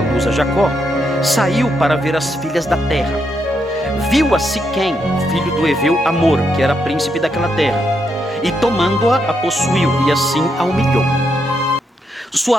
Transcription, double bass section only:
X:1
M:3/4
L:1/8
Q:1/4=154
K:Db
V:1 name="Double bass section" clef=bass
D,,2 z4 | D,,2 z4 | D,,2 z4 | D,,2 z4 |
G,,,2 z4 | G,,,2 z4 | A,,,2 z4 | A,,,2 z4 |
F,,,2 z4 | F,,,2 z4 |]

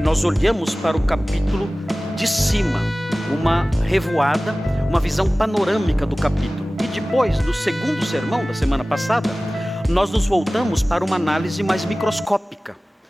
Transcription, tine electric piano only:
X:1
M:4/4
L:1/8
Q:"Swing 16ths" 1/4=98
K:Em
V:1 name="Tine electric piano" clef=bass
G,, G, G,, G,, G,, E, e e | A,, E, A,, A,, A,, E, e e | G,, G, G,, G,, G,, E, e e | A,, E, A,, A,, A,, E, e e |
G,, G, G,, G,, G,, E, e e |]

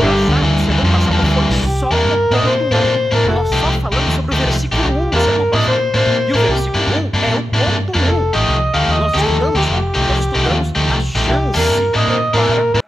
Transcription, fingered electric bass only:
X:1
M:4/4
L:1/8
Q:"Swing" 1/4=149
K:F
V:1 name="Fingered electric bass" clef=bass
G,,, D,, D,, D,, F,, E,, D,, =B,,, | C,, E,, G,, A,, B,, A,, B,, A,, | F,,, C,, C,, C,, _E,, D,, C,, B,,, | C,, E,, G,, A,, B,, A,, B,, A,, |
C,, G,, G,, G,, B,, A,, G,, F,, | F,,, A,,, C,, D,, _E,, D,, E,, D,, | F,,, C,, C,, C,, _E,, D,, C,, B,,, | C,, E,, G,, A,, B,, A,, B,, A,, |]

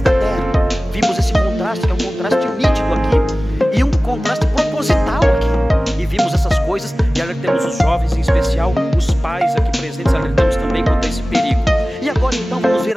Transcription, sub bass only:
X:1
M:4/4
L:1/16
Q:1/4=93
K:Bbm
V:1 name="Sub bass" clef=bass
F,,,3 F,,,3 z8 z2 | A,,,3 A,,,3 z8 G,,,2 | B,,,3 A,,,3 z8 z2 | B,,,3 B,,,3 z8 A,,,2 |
F,,,3 F,,,3 z8 z2 |]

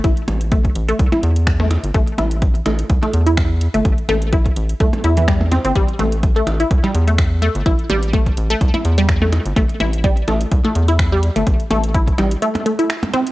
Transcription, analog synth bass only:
X:1
M:4/4
L:1/16
Q:"Swing 16ths" 1/4=126
K:Am
V:1 name="Analog synth bass" clef=bass
A,,, z A,,,4 A,,, z C,, z E,,4- E,, G,,, | A,,, z A,,,4 A,,, z C,, z E,,4- E,, G,,, | A,,, z A,,,4 A,,, z C,, z E,,4- E,, G,,, | A,,, z A,,,4 A,,, z C,, z E,,4- E,, G,,, |
A,,, z A,,,4 A,,, z C,, z E,,4- E,, G,,, | A,,, z A,,,4 A,,, z C,, z E,,4- E,, G,,, | A,,, z A,,,4 A,,, z8 z |]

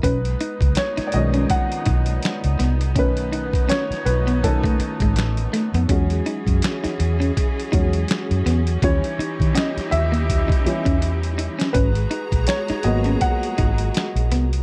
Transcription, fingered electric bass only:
X:1
M:4/4
L:1/16
Q:"Swing 16ths" 1/4=82
K:B
V:1 name="Fingered electric bass" clef=bass
B,,,2 z C,, z2 B,,,2 z2 B,,,2 z C,, =C,,2 | B,,,4 z2 B,,,4 z G,,, =A,,,2 z ^E,, | E,,2 z F,, z2 E,,2 z2 E,,2 z F,, E,,2 | D,, z2 D, z2 D,,4 z E,,4 z |
G,,,2 z A,,, z2 G,,,2 z2 G,,,2 z A,,, =C,,2 |]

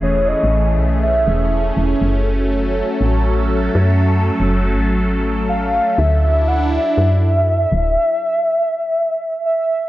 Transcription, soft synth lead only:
X:1
M:4/4
L:1/8
Q:"Swing 16ths" 1/4=121
K:Gblyd
V:1 name="Soft synth lead"
^c e2 z =e3 z | z8 | z6 f2 | =e2 ^f e4- e- |
=e6 e2 |]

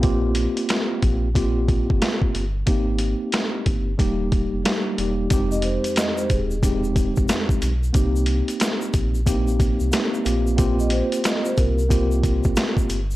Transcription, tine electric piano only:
X:1
M:4/4
L:1/8
Q:"Swing 16ths" 1/4=91
K:Fm
V:1 name="Tine electric piano"
[B,CFG]4 [B,CFG]3 z | [B,CEG]4 [G,B,EG]2 [G,B,EG] [G,B,EG] | [F,,A,CEG]4 [F,,A,CEG]3 z | [B,CEG]4 [B,CEG]2 [B,CEG] [B,CFG] |
[B,CFG]4 [B,CFG]3 z |]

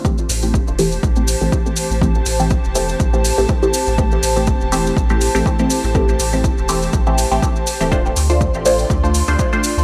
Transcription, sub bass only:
X:1
M:4/4
L:1/16
Q:"Swing 16ths" 1/4=122
K:Am
V:1 name="Sub bass" clef=bass
z2 A,,,3 E,,,3 A,,,3 A,,, z3 A,,,- | A,,,2 A,,,3 E,,,3 A,,,3 A,,, z3 A,,,- | A,,,2 A,,,3 E,,,3 A,,,3 A,,, z3 A,,,- | A,,,2 A,,,3 E,,,3 A,,,3 A,,, z3 D,,,- |
D,,,2 D,,3 A,,,3 D,,3 D,, z3 D,, |]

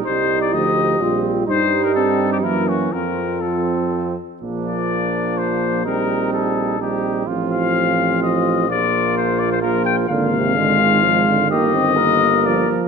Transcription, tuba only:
X:1
M:3/4
L:1/8
Q:1/4=127
K:Cm
V:1 name="Tuba" clef=bass
C,,2 D,,2 B,,,2 | [K:Bb] G,,4 _G,,2 | F,,4- F,, z | B,,,6- |
B,,,6 | A,,,6 | B,,,6 | _A,,,6 |
G,,,6 |]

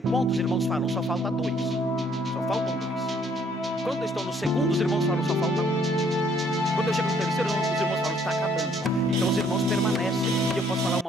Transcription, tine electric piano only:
X:1
M:4/4
L:1/16
Q:1/4=109
K:C
V:1 name="Tine electric piano"
[C,G,B,E]16- | [C,G,B,E]16 | [D,A,CF]16- | [D,A,CF]16 |
[C,G,B,E]3 [C,G,B,E]12- [C,G,B,E] |]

